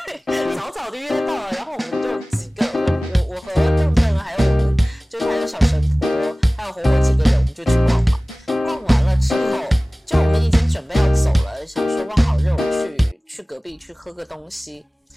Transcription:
0.27 0.49 C4 medium
0.27 0.50 D#4 medium
0.27 0.50 G4 loud
1.09 1.32 C4 medium
1.09 1.32 D#4 medium
1.09 1.32 G4 medium
1.52 snare medium
1.79 snare medium
1.91 2.14 C4 medium
1.91 2.14 D#4 medium
1.91 2.14 G4 medium
2.33 mid tom medium
2.61 snare loud
2.73 2.96 C4 medium
2.73 2.94 D#4 medium
2.73 2.94 G4 loud
2.88 floor tom medium
2.95 3.03 D#4 soft
2.95 3.03 G4 soft
3.15 kick loud
3.15 closed hi-hat medium
3.36 closed hi-hat medium
3.56 3.92 D#2 loud
3.56 3.78 A#3 loud
3.56 3.78 D#4 medium
3.56 3.78 G4 loud
3.56 closed hi-hat medium
3.77 closed hi-hat medium
3.97 4.16 D#2 medium
3.97 kick loud
3.97 snare loud
3.97 closed hi-hat medium
4.18 closed hi-hat soft
4.38 4.75 C2 medium
4.38 4.60 A#3 medium
4.38 4.58 D#4 medium
4.38 4.58 G4 medium
4.38 snare medium
4.38 closed hi-hat medium
4.59 4.68 D#4 soft
4.59 4.68 G4 soft
4.59 closed hi-hat soft
4.79 kick loud
4.79 closed hi-hat medium
5.00 closed hi-hat medium
5.20 5.42 A#3 medium
5.20 5.42 D#4 medium
5.20 5.42 G4 medium
5.20 closed hi-hat medium
5.41 closed hi-hat medium
5.61 5.97 D2 loud
5.61 kick loud
5.61 snare loud
5.61 closed hi-hat medium
5.82 closed hi-hat soft
6.02 6.24 A#3 loud
6.02 6.24 D#4 medium
6.02 6.24 G4 loud
6.02 closed hi-hat medium
6.23 closed hi-hat medium
6.43 kick loud
6.43 closed hi-hat medium
6.65 closed hi-hat soft
6.84 7.21 C2 loud
6.84 7.06 C4 medium
6.84 7.06 D#4 medium
6.84 7.07 G4 loud
6.84 closed hi-hat medium
7.06 closed hi-hat medium
7.25 7.44 C2 medium
7.25 kick medium
7.25 snare loud
7.25 closed hi-hat medium
7.47 closed hi-hat soft
7.66 8.03 A#1 medium
7.66 7.88 C4 medium
7.66 7.86 D#4 medium
7.66 7.86 G4 loud
7.66 closed hi-hat medium
7.87 7.96 D#4 soft
7.87 7.96 G4 soft
7.87 snare medium
7.87 closed hi-hat soft
8.07 kick loud
8.07 closed hi-hat medium
8.28 closed hi-hat medium
8.48 8.70 C4 medium
8.48 8.70 D#4 medium
8.48 8.70 G4 medium
8.48 closed hi-hat medium
8.69 closed hi-hat medium
8.89 9.25 C2 medium
8.89 kick loud
8.89 snare loud
8.89 closed hi-hat medium
9.10 closed hi-hat medium
9.30 9.52 C4 loud
9.30 9.52 D#4 medium
9.30 9.53 G4 loud
9.30 closed hi-hat medium
9.51 closed hi-hat medium
9.71 kick loud
9.71 closed hi-hat medium
9.92 closed hi-hat medium
10.12 10.49 D#2 loud
10.12 10.34 A#3 loud
10.12 10.34 D#4 medium
10.12 10.35 G4 loud
10.12 closed hi-hat medium
10.33 closed hi-hat medium
10.53 10.72 D#2 medium
10.53 kick loud
10.53 snare loud
10.53 closed hi-hat medium
10.74 closed hi-hat soft
10.94 11.31 C2 medium
10.94 11.16 A#3 medium
10.94 11.14 D#4 medium
10.94 11.14 G4 medium
10.94 snare medium
10.94 closed hi-hat medium
11.15 11.24 D#4 soft
11.15 11.24 G4 soft
11.15 closed hi-hat soft
11.35 kick loud
11.35 closed hi-hat medium
11.56 closed hi-hat soft
11.76 11.98 A#3 medium
11.76 11.98 D#4 medium
11.76 11.99 G4 medium
11.76 closed hi-hat medium
11.97 closed hi-hat medium
12.17 12.53 D2 loud
12.17 kick loud
12.17 snare loud
12.17 closed hi-hat medium
12.38 closed hi-hat medium
12.58 12.80 A#3 loud
12.58 12.80 D#4 medium
12.58 12.80 G4 loud
12.58 closed hi-hat medium
12.79 closed hi-hat medium
12.99 kick loud
12.99 closed hi-hat medium

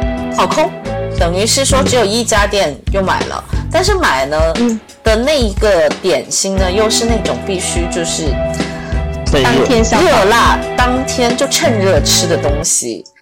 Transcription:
0.00 0.74 E3 loud
0.00 0.74 B3 loud
0.00 0.75 G4 loud
0.00 0.75 E5 loud
0.00 kick medium
0.17 0.47 E2 medium
0.17 closed hi-hat medium
0.51 snare loud
0.51 closed hi-hat medium
0.82 2.34 A1 loud
0.82 1.14 A2 loud
0.82 1.15 A3 medium
0.82 1.15 G4 medium
0.82 1.16 C#5 medium
0.82 snare soft
0.82 closed hi-hat medium
1.18 kick loud
1.18 closed hi-hat loud
1.52 closed hi-hat medium
1.70 kick loud
1.70 closed hi-hat medium
1.86 snare loud
1.86 snare medium
1.86 closed hi-hat loud
2.19 open hi-hat medium
2.37 kick medium
2.53 closed hi-hat medium
2.87 3.17 G1 medium
2.87 kick medium
2.87 closed hi-hat medium
3.21 snare loud
3.21 closed hi-hat medium
3.53 3.83 G1 medium
3.53 kick medium
3.53 snare soft
3.53 closed hi-hat medium
3.88 kick loud
3.88 closed hi-hat loud
4.22 closed hi-hat medium
4.39 kick loud
4.39 closed hi-hat medium
4.55 snare loud
4.55 snare medium
4.55 closed hi-hat loud
4.89 closed hi-hat medium
5.07 kick loud
5.07 closed hi-hat medium
5.23 closed hi-hat medium
5.41 kick medium
5.57 kick medium
5.57 closed hi-hat medium
5.90 snare loud
5.90 closed hi-hat medium
6.24 closed hi-hat medium
6.55 7.88 E2 loud
6.55 7.50 E3 loud
6.55 7.51 B3 medium
6.55 7.51 G4 loud
6.55 7.52 E5 loud
6.55 kick loud
6.55 closed hi-hat loud
6.91 closed hi-hat medium
7.09 kick loud
7.09 closed hi-hat medium
7.25 snare loud
7.25 snare medium
7.25 closed hi-hat loud
7.57 8.20 E3 loud
7.57 8.21 B3 loud
7.57 8.21 G4 medium
7.57 8.22 E5 loud
7.57 closed hi-hat medium
7.76 kick loud
7.92 closed hi-hat medium
8.25 8.56 D2 medium
8.25 8.88 E3 loud
8.25 8.88 B3 medium
8.25 8.89 G4 medium
8.25 8.89 E5 loud
8.25 kick medium
8.25 closed hi-hat medium
8.60 snare loud
8.60 snare medium
8.60 closed hi-hat medium
8.92 9.23 D2 loud
8.92 9.24 E3 medium
8.92 9.24 B3 medium
8.92 9.25 G4 medium
8.92 9.25 E5 medium
8.92 kick medium
8.92 closed hi-hat medium
9.26 10.58 E2 loud
9.26 10.21 E3 loud
9.26 10.21 B3 loud
9.26 10.22 G4 loud
9.26 10.22 E5 loud
9.26 kick loud
9.26 closed hi-hat loud
9.61 closed hi-hat medium
9.79 kick loud
9.95 snare loud
9.95 snare medium
9.95 closed hi-hat loud
10.26 11.52 E3 loud
10.26 11.53 B3 loud
10.26 11.53 G4 loud
10.26 11.54 E5 loud
10.26 open hi-hat medium
10.46 kick loud
10.46 closed hi-hat medium
10.62 closed hi-hat loud
10.81 kick medium
10.96 11.26 E2 medium
10.96 closed hi-hat medium
11.30 snare loud
11.30 closed hi-hat medium
11.60 12.63 A1 loud
11.60 11.93 A2 medium
11.60 11.93 A3 medium
11.60 11.94 G4 medium
11.60 11.94 C#5 loud
11.60 snare soft
11.60 closed hi-hat medium
11.95 12.63 A2 loud
11.95 12.63 A3 medium
11.95 12.63 G4 loud
11.95 12.63 C#5 loud
11.95 kick loud
11.95 closed hi-hat loud
12.31 closed hi-hat medium
12.49 kick medium

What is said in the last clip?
跑空，等于是说只有一家店又买了，但是买呢的那一个点心呢，又是那种必须就是当天热辣，当天就趁热吃的东西，